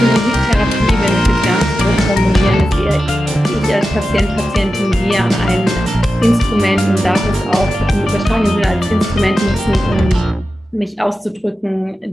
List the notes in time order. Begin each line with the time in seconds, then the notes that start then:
Already playing: C4 D#4
0.00 C3 G3 A#4
0.16 D5, snare, ride
0.33 C2 G4, ride
0.52 C2 C3 G3 C4 D#4 C5, kick, ride
0.71 ride
0.80 C2
0.88 A#1 D3 F3 A#3 D4 A4 A#4, kick, ride
1.08 C5, ride
1.25 kick, ride
1.43 A#2 D3 F3 A#3 D4 A#4, ride
1.61 D2, snare, ride
1.79 A#1 D3 F3 A#3 D4 D5, ride
1.97 A1 A4, snare, ride
2.16 A#1 A#4, ride
2.34 C2 D3 F3 A#3 D4 D5, kick, snare
2.48 mid tom
2.53 D2 A4
2.60 floor tom
2.71 D2 D3 F4 D5, kick, closed hi-hat
2.89 D3 C4, closed hi-hat
2.99 D4
3.08 D3 F3 F5, closed hi-hat
3.26 C4 D5, closed hi-hat
3.35 D3
3.45 F3 D5, snare, closed hi-hat
3.54 D2
3.64 C4 A4, snare, closed hi-hat
3.81 D4 C5, snare, closed hi-hat
3.91 D2
4.01 F4, closed hi-hat
4.09 D2
4.18 D3 F4 F5, kick, closed hi-hat
4.30 G4
4.37 D4 C5, closed hi-hat
4.55 A#1 A#2 A4 D5, kick, closed hi-hat
4.73 A#2 C4 D5, closed hi-hat
4.85 D4
4.92 A#2 F3 F5, kick, closed hi-hat
5.11 D5, closed hi-hat
5.15 A3
5.19 A#2
5.30 F3, snare, closed hi-hat
5.38 A#1
5.48 A3 F5, closed hi-hat
5.67 D4 C5, snare, closed hi-hat
5.76 A#1
5.86 A4 A#4, snare, closed hi-hat
5.94 A#1
6.03 A#2 C5, kick, closed hi-hat
6.22 C4 D5, closed hi-hat
6.33 D4
6.40 G1 G2 F4 D5, kick, closed hi-hat
6.59 G2 D4, closed hi-hat
6.76 G2 G3 F5, closed hi-hat
6.95 D5, closed hi-hat
7.00 A#3
7.04 G2
7.15 G3 D5, snare, closed hi-hat
7.23 G1
7.34 A#3 A#4, closed hi-hat
7.53 D4 D5, snare, closed hi-hat
7.61 G1
7.71 F4, closed hi-hat
7.79 G1
7.89 A2 G5, kick, closed hi-hat
8.07 G2 D5, closed hi-hat
8.25 F1 F2 D#5, kick, closed hi-hat
8.29 F3 A3 D#4 A4
8.44 F2 D#4 D#5, closed hi-hat
8.63 F2 F3 F5, kick, closed hi-hat
8.82 A3 D5, closed hi-hat
8.90 F2
9.01 F3, snare, closed hi-hat
9.09 F1
9.17 D#5, closed hi-hat
9.22 A3
9.37 C4 C5, snare, closed hi-hat
9.47 F1 D#4
9.54 A#4, closed hi-hat
9.59 G4
9.65 F1
9.73 G2 C5, kick, snare
9.86 mid tom
9.92 A2 D5
9.99 floor tom
10.10 A#1 A#2 F3 A#4, kick, crash
10.15 A3 D4 A4